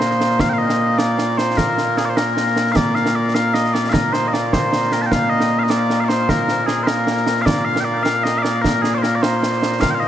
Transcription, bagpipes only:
Already playing: A#2 A#3 C5
0.40 F5
0.49 F5 G5
0.58 D#5
0.98 D5
1.38 C5
1.57 A#4
1.98 G#4
2.05 D5
2.09 C5
2.17 A#4
2.72 D5 F5
2.95 F5
3.16 D5
3.35 F5
3.54 D#5
3.74 D5
3.90 A#4 F5
4.13 C5
4.28 D#5
4.33 D5
4.53 C5
4.93 A#4
5.02 A5
5.06 G5
5.12 F5
5.30 D#5
5.59 F5
5.63 D#5
5.70 D5
6.00 F5
6.04 D5
6.08 C5
6.29 A#4
6.66 G#4
6.83 A#4 C5
7.42 D5 F5
7.65 F5
7.80 G5
7.85 D5
8.03 F5
8.24 D#5
8.38 F5
8.43 D5
8.62 A#4
8.82 G#4
8.94 C5 D5
9.02 A#4
9.15 D5
9.22 C5
9.81 F5
9.90 G5
9.94 F5
10.00 D#5

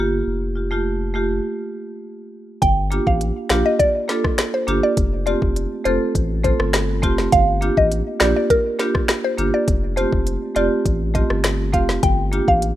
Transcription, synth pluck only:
2.62 G5
3.07 F5
3.50 F5
3.66 D#5
3.79 D5
4.54 C5
4.83 D5
5.27 D5
5.85 C5
6.44 C5
7.32 F5
7.77 D#5
8.21 D5
8.36 D5
8.50 A#4
9.24 C5
9.54 D5
9.97 C5
10.56 D5
11.15 D#5
11.74 F5
12.03 G5
12.48 F5

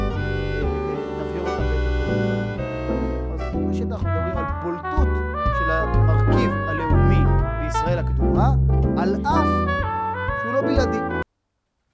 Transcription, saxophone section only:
0.10 A#4
0.16 G3 D4 F#4 B4
0.63 D3 F#3 B3 G4
0.95 G3 D4 F#4 A4
1.60 G3 D4 F#4 B4
2.58 A3 D#4 F#4 C5

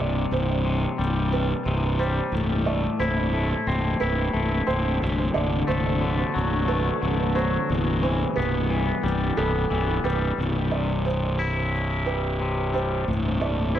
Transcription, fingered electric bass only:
Already playing: C1
0.31 C1
0.99 C1
1.66 C1
2.32 C1
2.99 C1
3.67 C1
4.01 C1
4.34 C1
4.68 C1
5.02 C1
5.35 C1
5.69 C1
6.36 C1
7.02 C1
7.70 C1
8.37 C1
9.03 C1
9.37 C1
9.71 C1
10.04 C1
10.38 C1
13.08 C1

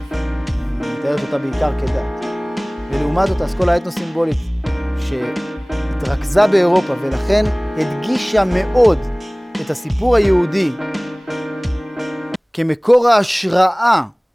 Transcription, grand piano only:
0.11 D#3 C4 D4 A#4
0.80 D#3 C4 D4 A#4
1.16 D#3 C4 D4 A#4
1.51 F3 A#3 D#4 G#4
1.85 F3 A#3 D#4 G#4
2.21 F3 A#3 D#4 G#4
2.91 F3 A#3 D#4 G#4
4.64 D#3 C4 D4 A#4
5.21 D#3 C4 D4 A#4
5.69 D#3 C4 D4 A#4
6.38 D#3 C4 D4 A#4
6.74 D#3 C4 D4 A#4
7.09 F3 A#3 D#4 G#4
7.43 F3 A#3 D#4 G#4
7.79 F3 A#3 D#4 G#4
8.49 F3 A#3 D#4 G#4
10.22 D#3 C4 D4 A#4
10.78 D#3 C4 D4 A#4
11.27 D#3 C4 D4 A#4
11.96 D#3 C4 D4 A#4
12.32 D#3

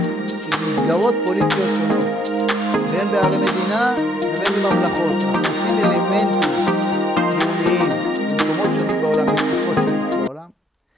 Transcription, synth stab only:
0.77 D#3 A#3 C4 G#4
1.40 D#3 A#3 C4 G#4
1.89 D#3 A#3 C4 G#4
2.74 D#3 A#3 C4 G#4
3.22 D#3 A#3 C4 A#4
4.70 F3 A#3 D#4 G4
5.34 F3 A#3 D#4 G4
5.83 F3 A#3 D#4 G4
6.67 F3 A#3 D#4 G4
7.16 F3 A#3 D#4 C5
7.65 F3 A#3 D#4 G4
7.80 F3 A#3 D#4 G4
8.64 D#3 A#3 C4 G#4
9.27 D#3 A#3 C4 G#4
9.76 D#3 A#3 C4 G#4

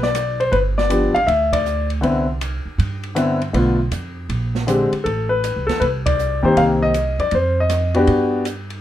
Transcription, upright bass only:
Already playing: B1
0.52 G1
1.14 G#1
1.28 D2
2.03 C2
2.65 muted upright bass stroke
2.78 G2
3.54 B1
3.91 F2
4.29 A#1
4.93 muted upright bass stroke
5.05 A1
5.56 C2
5.68 E2
5.81 C2
6.44 G2
6.57 C2
7.19 F#2
7.32 F2
8.08 G2

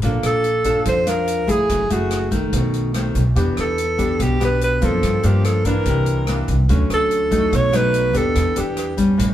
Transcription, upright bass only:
0.02 A#1
0.23 A#1
0.86 F2
1.49 A#1
1.70 F#1
1.90 F#1
2.53 B1
3.15 B1
3.36 E2
3.58 E2
4.20 B1
4.82 F#2
5.03 G2
5.24 G2
5.86 C2
6.48 C2
6.69 D2
6.90 D2
7.52 B1
8.15 D#2
8.36 E2
8.58 E2
9.20 A1

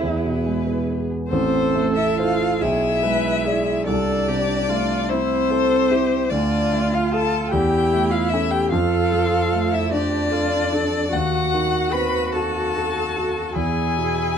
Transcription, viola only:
0.01 G#4
1.30 A4
2.61 G#4
3.03 B4
3.45 G#4
3.86 A4
4.28 G4
4.70 F4
5.10 E4
5.50 A4
5.92 G4
6.31 F4
7.52 E4
8.72 A4
9.91 G4
10.33 F4
10.73 A4
11.12 F#4
13.55 E4

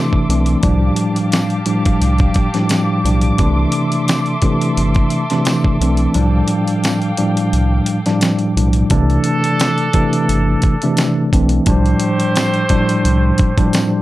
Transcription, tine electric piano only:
Already playing: C3 E3 A3 D4
0.29 E3 A3 C4 D4
0.63 A2 F3 G3 D4
1.66 A2 F3 G3 D4
2.54 A2 F3 G3 D4
3.04 A2 F3 G3 D4
3.38 C3 E3 A3 D4
4.42 C3 E3 A3 D4
5.31 C3 E3 A3 D4
5.81 E3 A3 C4 D4
6.15 A2 F3 G3 D4
7.18 A2 F3 G3 D4
8.06 A2 F3 G3 D4
8.57 A2 F3 G3 D4
8.90 C3 E3 A3 D4
9.94 C3 E3 A3 D4
10.83 C3 E3 A3 D4
11.33 E3 A3 C4 D4
11.67 A2 F3 G3 D4
12.70 A2 F3 G3 D4
13.58 A2 F3 G3 D4

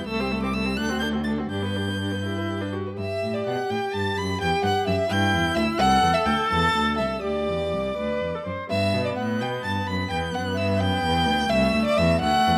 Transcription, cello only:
0.07 C2
0.77 D2
1.50 G2
2.98 G2
3.22 A2
3.46 B2
3.70 A2
3.94 G2
4.18 F#2
4.41 E2
4.63 G2
4.87 F#2
5.10 G2
5.34 E2
5.56 D2
5.79 C2
6.02 E2
6.26 D2
6.50 E2
6.74 D2
6.98 C2
7.23 D2
7.48 E2
7.73 C2
7.97 D2
8.21 E2
8.46 F#2
8.69 G2
8.93 B2
9.18 A2
9.41 B2
9.65 G2
9.88 F#2
10.11 E2
10.35 F#2
10.57 G2
10.80 F#2
11.03 E2
11.27 D2
11.50 C2
11.74 D2
11.97 E2
12.22 D2
12.47 E2

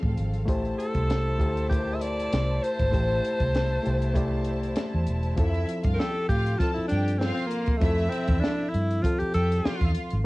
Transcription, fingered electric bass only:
0.03 A2
0.18 G#1
0.49 A1
0.96 C2
1.40 D2
2.33 C2
2.80 G#1
2.94 A1
3.41 C2
3.87 C2
4.94 E2
5.08 E1
5.38 F2
5.85 G2
6.29 A2
6.78 muted fingered electric bass stroke
6.92 G2
7.82 F2
8.29 E2
8.75 G2
9.22 muted fingered electric bass stroke
9.35 F2
9.66 muted fingered electric bass stroke
9.81 E2
10.13 G#1

